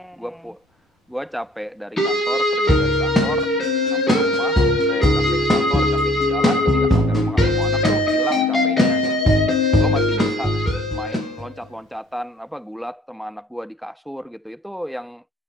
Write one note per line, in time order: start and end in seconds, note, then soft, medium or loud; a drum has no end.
1.98 2.71 G#4 medium
2.67 3.40 C#2 medium
2.67 3.00 D#4 medium
2.67 3.60 A#4 medium
2.67 kick loud
2.67 closed hi-hat medium
2.92 closed hi-hat medium
3.16 3.31 C#4 medium
3.16 snare medium
3.16 closed hi-hat medium
3.39 3.55 C#4 medium
3.39 closed hi-hat medium
3.60 3.78 C4 medium
3.60 4.08 C5 medium
3.60 closed hi-hat medium
3.86 4.02 C#4 medium
3.86 closed hi-hat soft
4.08 4.41 C#4 medium
4.08 4.99 A#4 medium
4.08 snare medium
4.08 closed hi-hat medium
4.33 snare soft
4.33 closed hi-hat medium
4.56 4.74 C#2 medium
4.56 4.72 F4 medium
4.56 kick medium
4.56 snare soft
4.56 closed hi-hat medium
4.79 4.95 C#4 medium
4.79 closed hi-hat medium
5.02 5.57 C#2 medium
5.02 5.19 D#4 medium
5.02 6.86 G#4 medium
5.02 kick medium
5.02 closed hi-hat medium
5.26 5.42 F4 medium
5.26 closed hi-hat medium
5.50 5.66 C#4 medium
5.50 snare medium
5.50 closed hi-hat medium
5.73 6.45 C#2 medium
5.73 6.05 D#4 medium
5.73 closed hi-hat medium
5.97 closed hi-hat medium
6.21 6.36 C#4 medium
6.21 closed hi-hat soft
6.44 6.59 C#4 medium
6.44 snare medium
6.44 closed hi-hat medium
6.67 6.85 C#2 medium
6.67 6.83 C4 medium
6.67 closed hi-hat soft
6.90 7.26 A1 medium
6.90 7.06 C#4 medium
6.90 kick medium
6.90 closed hi-hat medium
7.14 7.30 D#4 medium
7.14 snare soft
7.14 closed hi-hat medium
7.37 8.09 G#1 medium
7.37 7.69 F4 medium
7.37 7.84 C5 medium
7.37 kick medium
7.37 closed hi-hat medium
7.61 closed hi-hat medium
7.83 8.00 D#4 medium
7.83 8.07 D#5 medium
7.83 snare medium
7.83 closed hi-hat medium
8.07 8.23 D#4 medium
8.07 8.32 D#5 medium
8.07 closed hi-hat medium
8.30 8.47 C4 medium
8.30 8.38 G5 medium
8.30 closed hi-hat medium
8.54 8.70 C4 medium
8.54 8.61 F5 medium
8.54 closed hi-hat soft
8.78 9.10 C4 medium
8.78 9.45 D#5 medium
8.78 snare medium
8.78 closed hi-hat medium
9.03 snare soft
9.03 closed hi-hat medium
9.25 9.44 G#1 medium
9.25 9.41 D#4 medium
9.25 kick loud
9.25 closed hi-hat medium
9.49 9.65 C4 medium
9.49 9.98 C5 medium
9.49 closed hi-hat soft
9.73 10.27 G#1 medium
9.73 9.89 D#4 medium
9.73 kick medium
9.73 closed hi-hat medium
9.96 10.13 F4 medium
9.96 10.19 A#4 medium
9.96 closed hi-hat soft
10.19 10.36 D#4 medium
10.19 10.64 G#4 medium
10.19 snare medium
10.19 closed hi-hat medium
10.43 11.16 G#1 medium
10.43 10.75 F4 medium
10.43 closed hi-hat medium
10.66 11.11 C5 medium
10.66 kick loud
10.66 closed hi-hat medium
10.91 11.07 D#4 medium
10.91 kick medium
10.91 closed hi-hat soft
11.13 11.30 D#4 medium
11.13 11.81 C5 medium
11.13 snare medium
11.13 closed hi-hat medium
11.38 11.56 G#1 medium
11.38 11.54 C#4 medium
11.38 snare soft
11.38 closed hi-hat medium
11.61 11.98 G#1 medium
11.61 snare medium
11.78 mid tom medium
11.86 12.02 F4 medium
11.94 floor tom medium